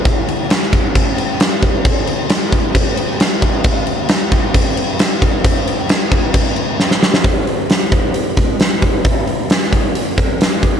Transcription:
\new DrumStaff \with { instrumentName = "Drums" } \drummode { \time 4/4 \tempo 4 = 134 <cymc bd>8 cymc8 <cymc sn>16 sn16 <cymc bd>8 <cymc bd>8 cymc8 <cymc sn>8 <cymc bd>8 | <cymc bd>8 cymc8 <cymc sn>8 <cymc bd>8 <cymc bd>8 cymc8 <cymc sn>8 <cymc bd>8 | <cymc bd>8 cymc8 <cymc sn>8 <cymc bd>8 <cymc bd>8 cymc8 <cymc sn>8 <cymc bd>8 | <cymc bd>8 cymc8 <cymc sn>8 <cymc bd>8 <cymc bd>8 cymc8 sn16 sn16 sn16 sn16 |
<hho bd>8 hho8 <hho sn>8 <hho bd>8 hho8 <hho bd>8 <hho sn>8 <hho bd>8 | <hho bd>8 hho8 <hho sn>16 sn16 <hho bd>8 hho8 <hho bd>8 <hho sn>8 <hho bd>8 | }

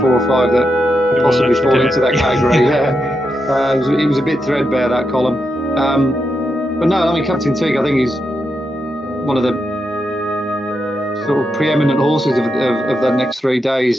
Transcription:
<<
  \new Staff \with { instrumentName = "Flute" } { \time 4/4 \key gis \minor \tempo 4 = 54 gis''4 e''4 gis''8 fis''8 e''8. r16 | dis''2.~ dis''8 r8 | r2 ais''4 g''8 g''8 | }
  \new Staff \with { instrumentName = "Oboe" } { \time 4/4 \key gis \minor e''8 e''4 e''8 e''8 e''4 e''8 | dis''8 dis''4 dis''8 dis''8 dis''4 dis''8 | dis''2 cis''4 cis''4 | }
  \new Staff \with { instrumentName = "Clarinet" } { \time 4/4 \key gis \minor b'4. cis''16 b'16 ais'4 gis'8 fis'16 e'16 | dis'2.~ dis'8 r8 | gis'4. b'16 dis''16 cis''4 dis''4 | }
  \new Staff \with { instrumentName = "French horn" } { \clef bass \time 4/4 \key gis \minor gis8 gis4 gis8 gis8 gis4 gis8 | gis8 gis8 cis'8 b8 ais8 gis8 g8 ais8 | b8 gis4. g8 ais8 ais4 | }
  \new Staff \with { instrumentName = "Bassoon" } { \clef bass \time 4/4 \key gis \minor e,4 e,4 cis,4 cis,4 | dis,4 dis,4 dis,4 dis,4 | gis,2 ais,4 g,4 | }
>>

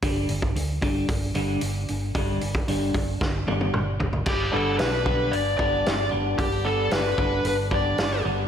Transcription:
<<
  \new Staff \with { instrumentName = "Lead electric guitar" } { \time 4/4 \key g \major \tempo 4 = 113 r1 | r1 | g'8 a'8 b'4 d''8 d''4 r8 | g'8 a'8 b'4 b'8 d''4 r8 | }
  \new Staff \with { instrumentName = "Clean electric guitar" } { \clef bass \time 4/4 \key g \major <g, d g>8 <g, d>8 <g, d>8 <g, d g>8 <g, d>8 <g, d g>8 <g, d>8 <g, d>8 | <g, d g>8 <g, d>8 <g, d g>8 <g, d>8 <g, d>8 <g, d g>8 <g, d>8 <g, d>8 | r8 <d g b d'>8 r8 <d g b d'>8 r8 <d g b d'>8 r8 <d g b d'>8 | r8 <d g b d'>8 r8 <d g b d'>8 r8 <d g b d'>8 r8 <d g b d'>8 | }
  \new Staff \with { instrumentName = "Fretless electric bass" } { \clef bass \time 4/4 \key g \major g,,8 g,,8 d,8 g,,8 g,,8 g,,8 g,,8 g,,8 | g,,8 g,,8 g,,8 g,,8 g,,8 g,,8 g,,8 g,,8 | g,,8 g,,8 b,,4 g,,8 g,,8 g,,8 g,,8 | g,,4 g,,8 g,,8 g,,4 g,,8 g,,8 | }
  \new DrumStaff \with { instrumentName = "Drums" } \drummode { \time 4/4 <hho bd>8 hho16 bd16 hho8 <hho bd>8 <hho bd>8 hho8 hho8 hho8 | <hho bd>8 hho16 bd16 hho8 <hho bd>8 <bd sn>8 tommh16 tommh16 toml8 tomfh16 tomfh16 | <cymc bd>4 <hho sn>8 bd8 hho8 bd8 <hho sn>4 | <hho bd>4 <hho sn>8 bd8 hho8 bd8 <hho sn>4 | }
>>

